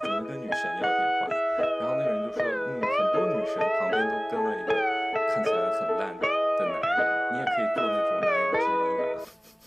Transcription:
0.03 ukulele E4 G#4 B4, pedal steel guitar E5
0.48 ukulele E4 G#4 D#5, pedal steel guitar G#5
0.80 ukulele E4 G#4 B4 D#5, pedal steel guitar F#5
1.27 ukulele E4 G#4
1.31 pedal steel guitar E5
1.58 ukulele E4 G#4 B4 D#5
1.63 pedal steel guitar D#5
2.04 ukulele E4 G#4 D#5
2.36 ukulele E4 G#4 B4 D#5, pedal steel guitar B4
2.81 ukulele E4 G#4 D#5, pedal steel guitar D#5
3.14 ukulele E4 G#4 A4 C#5
3.58 ukulele E4 G#4 A4, pedal steel guitar E5
3.89 ukulele E4 G#4 A4 C#5, pedal steel guitar G#5
4.35 ukulele E4 G#4 A4
4.67 ukulele E4 G#4 A4 C#5, pedal steel guitar G5
4.88 pedal steel guitar F#5
5.13 ukulele E4 G#4 A4, pedal steel guitar E5
5.43 ukulele E4 G#4 A4 C#5, pedal steel guitar E5
5.88 ukulele E4 G#4 A4
6.21 ukulele E4 G#4 B4 D#5, pedal steel guitar D#5
6.66 ukulele E4 G#4 D#5
6.83 pedal steel guitar F#5
6.97 ukulele E4 G#4 B4 D#5
7.45 ukulele E4 G#4, pedal steel guitar E5
7.76 ukulele E4 G#4 B4 D#5, pedal steel guitar E5
7.89 pedal steel guitar D#5
8.21 ukulele E4 G#4 D#5, pedal steel guitar C#5
8.52 ukulele E4 G#4 B4 D#5, pedal steel guitar B4
8.98 ukulele E4 G#4 D#5

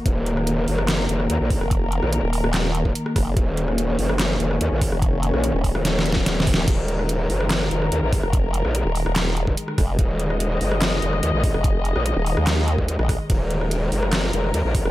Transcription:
Already playing: string section D#3 A#3
0.06 wobble bass D#1, string section A#4, kick, closed hi-hat
0.26 closed hi-hat
0.37 cross-stick
0.47 closed hi-hat
0.68 wobble bass F#1, open hi-hat
0.78 cross-stick
0.88 snare, clap, closed hi-hat
1.09 wobble bass F1, closed hi-hat
1.20 cross-stick
1.30 wobble bass D#2, closed hi-hat
1.41 wobble bass A#1
1.50 kick, open hi-hat
1.61 wobble bass F1, cross-stick
1.71 kick, closed hi-hat
1.92 closed hi-hat
2.03 wobble bass A#1, cross-stick
2.13 closed hi-hat
2.23 wobble bass D#1
2.33 open hi-hat
2.44 wobble bass D#1, cross-stick
2.54 snare, clap, closed hi-hat
2.75 closed hi-hat
2.85 wobble bass D#1, kick
2.95 closed hi-hat
3.06 cross-stick
3.16 wobble bass F1, kick, cross-stick, open hi-hat
3.37 wobble bass D#1, string section C#4, kick, closed hi-hat
3.57 closed hi-hat
3.68 cross-stick
3.78 closed hi-hat
3.99 wobble bass F#1, open hi-hat
4.09 cross-stick
4.19 snare, clap, closed hi-hat
4.40 wobble bass F1, closed hi-hat
4.51 cross-stick
4.61 wobble bass D#2, closed hi-hat
4.72 wobble bass A#1
4.81 kick, open hi-hat
4.92 wobble bass F1, cross-stick
5.02 kick, closed hi-hat
5.23 closed hi-hat
5.34 wobble bass A#1, cross-stick
5.44 closed hi-hat
5.54 wobble bass D#1
5.64 kick, open hi-hat
5.75 wobble bass D#1, cross-stick
5.85 snare, closed hi-hat
5.99 snare
6.06 closed hi-hat
6.13 kick, snare
6.26 snare, closed hi-hat
6.40 snare
6.47 kick, open hi-hat
6.54 wobble bass D#1, snare
6.68 wobble bass D#1, string section G#3 A#4, kick, closed hi-hat, crash
6.88 closed hi-hat
6.99 cross-stick
7.09 closed hi-hat
7.30 wobble bass F#1, open hi-hat
7.41 cross-stick
7.50 snare, clap, closed hi-hat
7.71 wobble bass F1, closed hi-hat
7.82 cross-stick
7.92 wobble bass D#2, closed hi-hat
8.03 wobble bass A#1
8.13 kick, open hi-hat
8.23 wobble bass F1, cross-stick
8.33 kick, closed hi-hat
8.54 closed hi-hat
8.65 wobble bass A#1, cross-stick
8.75 closed hi-hat
8.85 wobble bass D#1
8.95 open hi-hat
9.06 wobble bass D#1, cross-stick
9.16 snare, clap, closed hi-hat
9.37 closed hi-hat
9.47 wobble bass D#1, kick
9.57 closed hi-hat
9.68 cross-stick
9.78 wobble bass F1, kick, cross-stick, open hi-hat
9.99 wobble bass D#1, string section D#5, kick, closed hi-hat
10.20 closed hi-hat
10.30 cross-stick
10.40 closed hi-hat
10.61 wobble bass F#1, open hi-hat
10.72 cross-stick
10.82 snare, clap, closed hi-hat
11.02 wobble bass F1, closed hi-hat
11.13 cross-stick
11.23 wobble bass D#2, closed hi-hat
11.34 wobble bass A#1
11.44 kick, open hi-hat
11.54 wobble bass F1, cross-stick
11.64 kick, closed hi-hat
11.85 closed hi-hat
11.96 wobble bass A#1, cross-stick
12.06 closed hi-hat
12.16 wobble bass D#1
12.26 open hi-hat
12.37 wobble bass D#2, cross-stick
12.47 snare, clap, closed hi-hat
12.68 closed hi-hat
12.78 wobble bass D#2, kick
12.88 closed hi-hat
12.99 wobble bass A#1, cross-stick
13.09 kick, cross-stick, open hi-hat
13.30 wobble bass D#1, string section A#4, kick, closed hi-hat, ride
13.51 closed hi-hat
13.61 cross-stick
13.71 closed hi-hat, ride
13.92 wobble bass F#1, open hi-hat
14.03 cross-stick
14.13 snare, clap, closed hi-hat, ride
14.33 wobble bass F1, closed hi-hat
14.44 cross-stick
14.54 wobble bass D#2, closed hi-hat, ride
14.65 wobble bass A#1
14.75 kick, open hi-hat
14.85 wobble bass F1, cross-stick

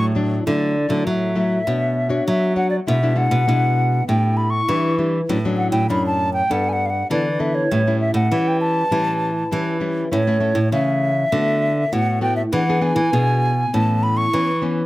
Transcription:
Already playing: nylon-string guitar A2 F#3 A3 D4
0.15 nylon-string guitar F#3 A3 D4
0.46 nylon-string guitar D3 F#3 A3 E4, flute D5
0.89 nylon-string guitar D3 F#3 A3 E4
1.07 nylon-string guitar A2 F#3, flute E5
1.35 nylon-string guitar F#3 A3 E4
1.67 nylon-string guitar B2 B3 D4 F#4 C#5
2.09 nylon-string guitar D4 F#4 C#5
2.27 nylon-string guitar F#3, flute E5
2.56 nylon-string guitar D4 F#4 C#5, flute F#5
2.70 flute D5
2.87 nylon-string guitar B2 G#3 D4 E4, flute E5
3.03 nylon-string guitar G#3 D4 E4
3.15 nylon-string guitar G#3 D4 E4, flute F#5
3.31 nylon-string guitar B2
3.47 nylon-string guitar B2 G#3 D4 E4
4.08 nylon-string guitar A2 G3 D4 E4, flute G5
4.37 flute B5
4.50 flute C#6
4.68 nylon-string guitar E3 G3 D4 E4
4.98 nylon-string guitar G3 D4 E4
5.29 nylon-string guitar A2 F#3 C#4 D4
5.45 nylon-string guitar F#3 C#4 D4
5.57 flute F#5
5.71 nylon-string guitar A2, flute G5
5.89 nylon-string guitar F#2 A2 F#3 C#4 D4, flute B5
6.06 flute A5
6.33 flute G5
6.50 nylon-string guitar G2 G3 B3 D4 A4, flute F#5
6.69 flute F#5 G#5
6.86 flute F5 F#5
7.10 nylon-string guitar D3 E3 B3 D4 A4, flute D5
7.39 nylon-string guitar B3 D4 A4, flute E5
7.55 flute C#5
7.71 nylon-string guitar A2 G3 C#4 E4
7.87 nylon-string guitar G3 C#4 E4
8.00 flute E5
8.14 nylon-string guitar A2, flute F#5
8.31 nylon-string guitar E3 G3 C#4 E4
8.48 flute G5
8.61 flute A5
8.91 nylon-string guitar A2 E3 G3 C#4 E4
9.51 nylon-string guitar E3 G3 C#4 E4
9.80 nylon-string guitar G3 C#4 E4
10.11 nylon-string guitar A2 A3 C#4 E4, flute C#5
10.27 nylon-string guitar A3 C#4 E4
10.40 nylon-string guitar A3 C#4 E4
10.55 nylon-string guitar A2
10.72 nylon-string guitar C#3 E3 A3 C#4 E4, flute E5
11.32 nylon-string guitar D3 A3 B3 F#4
11.92 nylon-string guitar A2 A3 B3 F#4, flute F#5
12.21 nylon-string guitar A3 B3 F#4, flute G5
12.36 flute E5
12.52 nylon-string guitar E3 B3 D4 G#4, flute F#5
12.69 nylon-string guitar B3 D4 G#4
12.81 nylon-string guitar B3 D4 G#4, flute G#5
12.96 nylon-string guitar E3
13.12 nylon-string guitar B2 B3 D4 G#4
13.73 nylon-string guitar A2 E3 B3 C#4, flute A5
14.03 flute B5
14.17 flute C#6
14.33 nylon-string guitar E3 B3 C#4
14.62 nylon-string guitar E3 B3 C#4

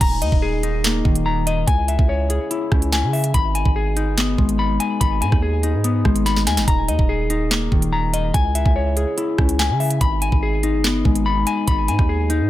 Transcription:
0.01 808-style bass D#1, french horn section A#2 G#3 D#4, clean electric guitar A#5, kick, closed hi-hat, crash
0.22 808-style bass D#2, clean electric guitar D#5, closed hi-hat
0.32 808-style bass D#1, kick
0.42 clean electric guitar G#4
0.63 clean electric guitar D#4, closed hi-hat
0.84 clean electric guitar A#3, snare, clap, closed hi-hat
1.05 808-style bass D#1, clean electric guitar D#3, kick
1.15 closed hi-hat
1.26 clean electric guitar A#5
1.47 clean electric guitar D#5, closed hi-hat
1.67 808-style bass C#2, french horn section C#3 E4, clean electric guitar G#5, kick, closed hi-hat
1.88 clean electric guitar E5, closed hi-hat
1.99 808-style bass C#2, kick
2.09 clean electric guitar C#5
2.30 clean electric guitar G#4, closed hi-hat
2.51 clean electric guitar E4, closed hi-hat
2.72 808-style bass C#2, clean electric guitar C#4, kick, cross-stick
2.82 closed hi-hat
2.92 clean electric guitar G#5, snare, clap, closed hi-hat
3.03 808-style bass C#3
3.13 clean electric guitar E5, open hi-hat
3.24 closed hi-hat
3.34 808-style bass G#1, french horn section B2 D#4, clean electric guitar B5, kick, closed hi-hat
3.55 clean electric guitar G#5, closed hi-hat
3.65 808-style bass G#1, kick
3.76 clean electric guitar G#4
3.97 clean electric guitar D#4, closed hi-hat
4.07 808-style bass G1
4.17 clean electric guitar B3, snare, clap, closed hi-hat
4.38 808-style bass G#1, clean electric guitar G#3, kick
4.49 closed hi-hat
4.59 clean electric guitar B5
4.80 clean electric guitar G#5, closed hi-hat
5.01 808-style bass G#1, clean electric guitar B5, kick, closed hi-hat
5.22 808-style bass G#2, clean electric guitar G#5, closed hi-hat
5.32 808-style bass D#2, kick, cross-stick
5.42 clean electric guitar G#4
5.63 clean electric guitar D#4, closed hi-hat
5.74 808-style bass G#2
5.84 clean electric guitar B3, closed hi-hat
6.05 808-style bass G#1, clean electric guitar G#3, kick, cross-stick
6.16 closed hi-hat
6.26 clean electric guitar B5, snare, closed hi-hat
6.36 snare
6.47 808-style bass D#2, clean electric guitar G#5, snare, closed hi-hat
6.57 808-style bass G#1, snare, closed hi-hat
6.68 808-style bass D#1, french horn section A#2, clean electric guitar A#5, kick, closed hi-hat
6.88 808-style bass D#2, clean electric guitar D#5, closed hi-hat
6.99 808-style bass D#1, kick
7.09 clean electric guitar G#4
7.30 clean electric guitar D#4, closed hi-hat
7.51 clean electric guitar A#3, snare, clap, closed hi-hat
7.72 808-style bass D#1, clean electric guitar D#3, kick
7.82 closed hi-hat
7.92 clean electric guitar A#5
8.14 clean electric guitar D#5, closed hi-hat
8.34 808-style bass C#2, french horn section C#3 E4, clean electric guitar G#5, kick, closed hi-hat
8.55 clean electric guitar E5, closed hi-hat
8.66 808-style bass C#2, kick
8.76 clean electric guitar C#5
8.97 clean electric guitar G#4, closed hi-hat
9.17 clean electric guitar E4, closed hi-hat
9.38 808-style bass C#2, clean electric guitar C#4, kick, cross-stick
9.49 closed hi-hat
9.59 clean electric guitar G#5, snare, clap, closed hi-hat
9.70 808-style bass C#3
9.80 clean electric guitar E5, open hi-hat
9.90 closed hi-hat
10.01 808-style bass G#1, french horn section B2 G#3 D#4, clean electric guitar B5, kick, closed hi-hat
10.22 clean electric guitar G#5, closed hi-hat
10.32 808-style bass G#1, kick
10.43 clean electric guitar G#4
10.63 clean electric guitar D#4, closed hi-hat
10.74 808-style bass G1
10.84 clean electric guitar B3, snare, clap, closed hi-hat
11.05 808-style bass G#1, clean electric guitar G#3, kick
11.15 closed hi-hat
11.26 clean electric guitar B5
11.47 clean electric guitar G#5, closed hi-hat
11.68 808-style bass G#1, clean electric guitar B5, kick, closed hi-hat
11.88 808-style bass G#2, clean electric guitar G#5, closed hi-hat
11.99 808-style bass D#2, kick, cross-stick
12.09 clean electric guitar G#4
12.30 clean electric guitar D#4, closed hi-hat
12.41 808-style bass G#2

